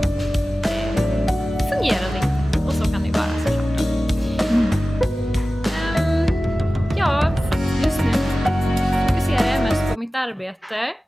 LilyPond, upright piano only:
<<
  \new Staff \with { instrumentName = "Upright piano" } { \time 4/4 \key fis \mixolydian \tempo 4 = 96 <d' d''>4 <e' e''>8 d''8 <fis' fis''>4. r8 | r4 <dis' dis''>8 <cis' cis''>4. <dis' dis''>4 | b'4. <e' e''>2 r8 | r8 <dis' dis''>8 <cis' cis''>8 <fis' fis''>4. <e' e''>8 <dis' dis''>8 | }
  \new Staff \with { instrumentName = "Upright piano" } { \time 4/4 \key fis \mixolydian r4. <fis a d'>8 r2 | <g ais dis'>4. r8 <g ais dis'>8 r4. | <b fis' ais'>4. r8 <gis e' fis'>4. r8 | <fis ais cis'>8 r4 <fis ais cis'>8 r2 | }
>>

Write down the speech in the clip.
men det fungerade inte. Och så kan det ju vara såklart då. Mm. Um, ja, just nu fokuserar jag mest på mitt arbete.